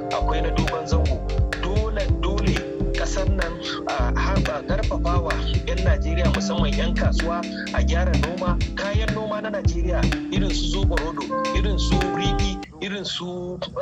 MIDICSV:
0, 0, Header, 1, 6, 480
1, 0, Start_track
1, 0, Key_signature, 0, "minor"
1, 0, Tempo, 472441
1, 205, Time_signature, 4, 2, 24, 8
1, 12842, End_track
2, 0, Start_track
2, 0, Title_t, "Muted trumpet"
2, 0, Program_c, 0, 59
2, 11481, Note_on_c, 0, 72, 93
2, 11738, Note_off_c, 0, 72, 0
2, 12110, Note_on_c, 0, 67, 100
2, 12772, Note_off_c, 0, 67, 0
2, 12842, End_track
3, 0, Start_track
3, 0, Title_t, "Ambient pad"
3, 0, Program_c, 1, 92
3, 0, Note_on_c, 1, 62, 72
3, 0, Note_on_c, 1, 67, 93
3, 0, Note_on_c, 1, 69, 81
3, 0, Note_on_c, 1, 72, 81
3, 0, Note_on_c, 1, 77, 93
3, 2125, Note_off_c, 1, 77, 0
3, 3863, Note_on_c, 1, 76, 84
3, 9323, Note_off_c, 1, 67, 0
3, 9324, Note_off_c, 1, 62, 0
3, 9324, Note_off_c, 1, 69, 0
3, 9324, Note_off_c, 1, 72, 0
3, 9325, Note_off_c, 1, 76, 0
3, 9804, Note_on_c, 1, 57, 74
3, 12842, Note_off_c, 1, 57, 0
3, 12842, End_track
4, 0, Start_track
4, 0, Title_t, "Synth keys"
4, 0, Program_c, 2, 88
4, 0, Control_c, 2, 64, 127
4, 0, Note_on_c, 2, 62, 66
4, 2126, Note_on_c, 2, 64, 71
4, 2138, Control_c, 2, 64, 0
4, 2147, Note_off_c, 2, 62, 0
4, 2333, Control_c, 2, 64, 127
4, 2620, Note_off_c, 2, 64, 0
4, 4047, Note_on_c, 2, 60, 48
4, 4540, Note_off_c, 2, 60, 0
4, 5006, Note_on_c, 2, 62, 70
4, 5206, Note_on_c, 2, 67, 51
4, 5500, Note_off_c, 2, 62, 0
4, 5658, Note_off_c, 2, 67, 0
4, 5976, Control_c, 2, 64, 0
4, 6176, Control_c, 2, 64, 127
4, 6448, Note_on_c, 2, 55, 78
4, 6928, Note_on_c, 2, 58, 59
4, 6941, Note_off_c, 2, 55, 0
4, 7126, Note_on_c, 2, 62, 53
4, 7272, Note_on_c, 2, 64, 54
4, 7421, Note_off_c, 2, 58, 0
4, 7578, Note_off_c, 2, 62, 0
4, 7717, Note_off_c, 2, 64, 0
4, 8365, Note_on_c, 2, 60, 55
4, 8859, Note_off_c, 2, 60, 0
4, 9804, Note_on_c, 2, 64, 53
4, 9818, Control_c, 2, 64, 0
4, 10023, Control_c, 2, 64, 127
4, 10285, Note_on_c, 2, 62, 80
4, 10299, Note_off_c, 2, 64, 0
4, 10779, Note_off_c, 2, 62, 0
4, 12206, Note_on_c, 2, 62, 65
4, 12700, Note_off_c, 2, 62, 0
4, 12842, End_track
5, 0, Start_track
5, 0, Title_t, "Sub bass"
5, 0, Program_c, 3, 38
5, 206, Note_on_c, 3, 31, 95
5, 674, Note_off_c, 3, 31, 0
5, 928, Note_on_c, 3, 38, 88
5, 1152, Note_off_c, 3, 38, 0
5, 1166, Note_on_c, 3, 31, 85
5, 2114, Note_off_c, 3, 31, 0
5, 2123, Note_on_c, 3, 33, 94
5, 2592, Note_off_c, 3, 33, 0
5, 2848, Note_on_c, 3, 28, 86
5, 3315, Note_off_c, 3, 28, 0
5, 3324, Note_on_c, 3, 28, 89
5, 3550, Note_off_c, 3, 28, 0
5, 4046, Note_on_c, 3, 33, 98
5, 4514, Note_off_c, 3, 33, 0
5, 4770, Note_on_c, 3, 28, 87
5, 4992, Note_off_c, 3, 28, 0
5, 5008, Note_on_c, 3, 33, 85
5, 5955, Note_off_c, 3, 33, 0
5, 5964, Note_on_c, 3, 36, 97
5, 6433, Note_off_c, 3, 36, 0
5, 6686, Note_on_c, 3, 31, 85
5, 7153, Note_off_c, 3, 31, 0
5, 7164, Note_on_c, 3, 31, 91
5, 7389, Note_off_c, 3, 31, 0
5, 7888, Note_on_c, 3, 36, 96
5, 8355, Note_off_c, 3, 36, 0
5, 8606, Note_on_c, 3, 31, 88
5, 8830, Note_off_c, 3, 31, 0
5, 9803, Note_on_c, 3, 33, 98
5, 10272, Note_off_c, 3, 33, 0
5, 10525, Note_on_c, 3, 28, 87
5, 10993, Note_off_c, 3, 28, 0
5, 11003, Note_on_c, 3, 28, 92
5, 11229, Note_off_c, 3, 28, 0
5, 11727, Note_on_c, 3, 33, 102
5, 12194, Note_off_c, 3, 33, 0
5, 12446, Note_on_c, 3, 28, 89
5, 12671, Note_off_c, 3, 28, 0
5, 12842, End_track
6, 0, Start_track
6, 0, Title_t, "Drums"
6, 111, Note_on_c, 9, 42, 57
6, 213, Note_off_c, 9, 42, 0
6, 589, Note_on_c, 9, 42, 54
6, 589, Note_on_c, 9, 61, 59
6, 686, Note_on_c, 9, 26, 107
6, 690, Note_off_c, 9, 42, 0
6, 690, Note_off_c, 9, 61, 0
6, 787, Note_off_c, 9, 26, 0
6, 928, Note_on_c, 9, 61, 50
6, 1030, Note_off_c, 9, 61, 0
6, 1068, Note_on_c, 9, 36, 60
6, 1072, Note_on_c, 9, 42, 53
6, 1170, Note_off_c, 9, 36, 0
6, 1174, Note_off_c, 9, 42, 0
6, 1314, Note_on_c, 9, 42, 29
6, 1403, Note_on_c, 9, 36, 106
6, 1416, Note_off_c, 9, 42, 0
6, 1504, Note_off_c, 9, 36, 0
6, 1551, Note_on_c, 9, 26, 100
6, 1551, Note_on_c, 9, 42, 52
6, 1652, Note_off_c, 9, 26, 0
6, 1652, Note_off_c, 9, 42, 0
6, 1787, Note_on_c, 9, 36, 108
6, 1791, Note_on_c, 9, 42, 43
6, 1889, Note_off_c, 9, 36, 0
6, 1893, Note_off_c, 9, 42, 0
6, 2030, Note_on_c, 9, 42, 53
6, 2122, Note_on_c, 9, 36, 116
6, 2131, Note_off_c, 9, 42, 0
6, 2224, Note_off_c, 9, 36, 0
6, 2510, Note_on_c, 9, 42, 51
6, 2510, Note_on_c, 9, 61, 60
6, 2604, Note_on_c, 9, 26, 103
6, 2612, Note_off_c, 9, 42, 0
6, 2612, Note_off_c, 9, 61, 0
6, 2705, Note_off_c, 9, 26, 0
6, 2844, Note_on_c, 9, 61, 49
6, 2946, Note_off_c, 9, 61, 0
6, 2992, Note_on_c, 9, 42, 52
6, 3093, Note_off_c, 9, 42, 0
6, 3231, Note_on_c, 9, 42, 28
6, 3323, Note_on_c, 9, 36, 103
6, 3333, Note_off_c, 9, 42, 0
6, 3424, Note_off_c, 9, 36, 0
6, 3470, Note_on_c, 9, 26, 100
6, 3470, Note_on_c, 9, 42, 50
6, 3572, Note_off_c, 9, 26, 0
6, 3572, Note_off_c, 9, 42, 0
6, 3711, Note_on_c, 9, 42, 41
6, 3812, Note_off_c, 9, 42, 0
6, 3951, Note_on_c, 9, 42, 52
6, 4053, Note_off_c, 9, 42, 0
6, 4431, Note_on_c, 9, 42, 52
6, 4431, Note_on_c, 9, 61, 63
6, 4525, Note_on_c, 9, 26, 101
6, 4533, Note_off_c, 9, 42, 0
6, 4533, Note_off_c, 9, 61, 0
6, 4627, Note_off_c, 9, 26, 0
6, 4764, Note_on_c, 9, 61, 50
6, 4866, Note_off_c, 9, 61, 0
6, 4908, Note_on_c, 9, 36, 58
6, 4908, Note_on_c, 9, 42, 53
6, 5010, Note_off_c, 9, 36, 0
6, 5010, Note_off_c, 9, 42, 0
6, 5148, Note_on_c, 9, 42, 29
6, 5243, Note_on_c, 9, 36, 103
6, 5249, Note_off_c, 9, 42, 0
6, 5344, Note_off_c, 9, 36, 0
6, 5389, Note_on_c, 9, 26, 96
6, 5389, Note_on_c, 9, 42, 51
6, 5491, Note_off_c, 9, 26, 0
6, 5491, Note_off_c, 9, 42, 0
6, 5628, Note_on_c, 9, 36, 99
6, 5628, Note_on_c, 9, 42, 42
6, 5729, Note_off_c, 9, 36, 0
6, 5730, Note_off_c, 9, 42, 0
6, 5866, Note_on_c, 9, 42, 52
6, 5963, Note_on_c, 9, 36, 109
6, 5968, Note_off_c, 9, 42, 0
6, 6064, Note_off_c, 9, 36, 0
6, 6349, Note_on_c, 9, 42, 52
6, 6349, Note_on_c, 9, 61, 65
6, 6443, Note_on_c, 9, 26, 101
6, 6451, Note_off_c, 9, 42, 0
6, 6451, Note_off_c, 9, 61, 0
6, 6545, Note_off_c, 9, 26, 0
6, 6685, Note_on_c, 9, 61, 54
6, 6786, Note_off_c, 9, 61, 0
6, 6832, Note_on_c, 9, 42, 54
6, 6934, Note_off_c, 9, 42, 0
6, 7074, Note_on_c, 9, 42, 29
6, 7163, Note_on_c, 9, 36, 99
6, 7176, Note_off_c, 9, 42, 0
6, 7264, Note_off_c, 9, 36, 0
6, 7311, Note_on_c, 9, 26, 98
6, 7311, Note_on_c, 9, 42, 52
6, 7412, Note_off_c, 9, 26, 0
6, 7412, Note_off_c, 9, 42, 0
6, 7549, Note_on_c, 9, 42, 43
6, 7651, Note_off_c, 9, 42, 0
6, 7789, Note_on_c, 9, 42, 55
6, 7890, Note_off_c, 9, 42, 0
6, 8268, Note_on_c, 9, 42, 54
6, 8268, Note_on_c, 9, 61, 68
6, 8364, Note_on_c, 9, 26, 102
6, 8369, Note_off_c, 9, 42, 0
6, 8369, Note_off_c, 9, 61, 0
6, 8466, Note_off_c, 9, 26, 0
6, 8510, Note_on_c, 9, 42, 31
6, 8603, Note_on_c, 9, 61, 56
6, 8611, Note_off_c, 9, 42, 0
6, 8705, Note_off_c, 9, 61, 0
6, 8745, Note_on_c, 9, 42, 55
6, 8749, Note_on_c, 9, 36, 56
6, 8847, Note_off_c, 9, 42, 0
6, 8850, Note_off_c, 9, 36, 0
6, 8985, Note_on_c, 9, 42, 30
6, 9083, Note_on_c, 9, 36, 101
6, 9087, Note_off_c, 9, 42, 0
6, 9184, Note_off_c, 9, 36, 0
6, 9227, Note_on_c, 9, 26, 97
6, 9227, Note_on_c, 9, 42, 54
6, 9227, Note_on_c, 9, 61, 62
6, 9328, Note_off_c, 9, 26, 0
6, 9328, Note_off_c, 9, 42, 0
6, 9328, Note_off_c, 9, 61, 0
6, 9802, Note_on_c, 9, 36, 121
6, 9904, Note_off_c, 9, 36, 0
6, 10189, Note_on_c, 9, 42, 56
6, 10189, Note_on_c, 9, 61, 68
6, 10282, Note_on_c, 9, 26, 105
6, 10291, Note_off_c, 9, 42, 0
6, 10291, Note_off_c, 9, 61, 0
6, 10384, Note_off_c, 9, 26, 0
6, 10523, Note_on_c, 9, 61, 55
6, 10624, Note_off_c, 9, 61, 0
6, 10667, Note_on_c, 9, 42, 59
6, 10768, Note_off_c, 9, 42, 0
6, 10907, Note_on_c, 9, 42, 33
6, 11002, Note_on_c, 9, 36, 107
6, 11009, Note_off_c, 9, 42, 0
6, 11103, Note_off_c, 9, 36, 0
6, 11149, Note_on_c, 9, 26, 100
6, 11149, Note_on_c, 9, 42, 56
6, 11250, Note_off_c, 9, 26, 0
6, 11250, Note_off_c, 9, 42, 0
6, 11389, Note_on_c, 9, 42, 46
6, 11490, Note_off_c, 9, 42, 0
6, 11630, Note_on_c, 9, 42, 60
6, 11732, Note_off_c, 9, 42, 0
6, 12108, Note_on_c, 9, 42, 58
6, 12108, Note_on_c, 9, 61, 68
6, 12203, Note_on_c, 9, 26, 112
6, 12209, Note_off_c, 9, 42, 0
6, 12209, Note_off_c, 9, 61, 0
6, 12305, Note_off_c, 9, 26, 0
6, 12442, Note_on_c, 9, 61, 54
6, 12544, Note_off_c, 9, 61, 0
6, 12587, Note_on_c, 9, 36, 64
6, 12589, Note_on_c, 9, 42, 57
6, 12689, Note_off_c, 9, 36, 0
6, 12691, Note_off_c, 9, 42, 0
6, 12842, End_track
0, 0, End_of_file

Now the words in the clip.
akwai na dogon zango dole dole ƙasar nan a karfafawa 'yan najeriya musamman 'yan kasuwa a gyara noma. Kayan noma na najeriya irin su zogorodo irin su riɗi irin su